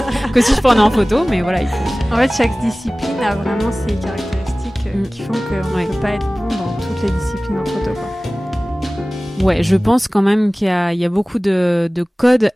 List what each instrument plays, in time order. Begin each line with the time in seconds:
Already playing: grand piano G#3 C#4 F#4 B4 B5
0.12 fretless electric bass F#1, closed hi-hat
0.27 fretless electric bass F#1
0.40 muted fretless electric bass stroke, closed hi-hat
0.55 fretless electric bass F#1
0.69 grand piano G#3 C#4 F#4 B4, snare, closed hi-hat
0.98 fretless electric bass F#1, open hi-hat
1.13 grand piano G#3 C#4 F#4 C#5, snare
1.28 fretless electric bass F#1, grand piano E5, closed hi-hat
1.44 grand piano F5
1.56 fretless electric bass C#2, grand piano F#5, closed hi-hat
1.72 grand piano G#3 C#4 F#4 A#4 G#5
1.85 fretless electric bass E1, grand piano A#5, snare, closed hi-hat
2.00 fretless electric bass D#2, grand piano C#5, kick
2.14 grand piano E5, open hi-hat
2.30 grand piano G#5
2.44 fretless electric bass B1, grand piano A5, kick, closed hi-hat
2.59 fretless electric bass B2
2.73 closed hi-hat
2.87 fretless electric bass E2, grand piano F#5
3.02 grand piano F#3 B3 E4 A4 E5, snare, closed hi-hat
3.18 grand piano B4
3.31 fretless electric bass D#2, closed hi-hat
3.45 grand piano F#3 B3 E4 A4
3.60 fretless electric bass B1, closed hi-hat
3.89 fretless electric bass F#2, grand piano C#5, kick, closed hi-hat
4.03 grand piano F#3 B3 E4 G#4, snare
4.18 grand piano E5, snare, closed hi-hat
4.33 muted fretless electric bass stroke, kick
4.47 fretless electric bass B1, grand piano G#5, closed hi-hat
4.63 snare
4.76 fretless electric bass A#1, kick, closed hi-hat
4.92 fretless electric bass A#2
5.05 closed hi-hat
5.19 grand piano D3 G3 C4 F4
5.33 muted trumpet A#4, snare, closed hi-hat
5.50 fretless electric bass D2
5.63 muted trumpet A4, open hi-hat
5.91 fretless electric bass A#1, grand piano D3 G3 C4 G4, muted trumpet G4, closed hi-hat
6.21 kick, closed hi-hat
6.36 fretless electric bass A1, muted trumpet F4
6.50 snare, closed hi-hat
6.65 fretless electric bass A#2, grand piano D3 G3 C4 F4, snare
6.79 fretless electric bass F2, muted trumpet A#4, open hi-hat
7.08 fretless electric bass D2, kick, closed hi-hat
7.23 fretless electric bass A#1
7.37 closed hi-hat
7.51 grand piano D3 G3 C4 F4, muted trumpet A4
7.66 muted fretless electric bass stroke, snare, closed hi-hat
7.81 fretless electric bass A#1
7.95 muted trumpet F4, open hi-hat
8.11 muted fretless electric bass stroke
8.24 fretless electric bass A#2, grand piano D3 G3 C4 F4, muted trumpet F4, closed hi-hat
8.53 fretless electric bass A1, kick, closed hi-hat
8.69 fretless electric bass D2
8.82 snare, closed hi-hat
8.97 grand piano D3 G3 C4 F4
9.11 open hi-hat
9.27 muted fretless electric bass stroke
9.40 fretless electric bass G#1, kick, closed hi-hat
9.56 fretless electric bass G#2
9.69 closed hi-hat
9.85 grand piano C3 F3 A#3 D#4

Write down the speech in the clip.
que si je prenais en photo. Mais voilà, il faut. En fait, chaque discipline a vraiment ses caractéristiques euh, Mm. qui font qu'on Ouais. ne peut pas être bon dans toutes les disciplines en photo. Quoi. Ouais, je pense quand même qu'il y a, il y a beaucoup de, de codes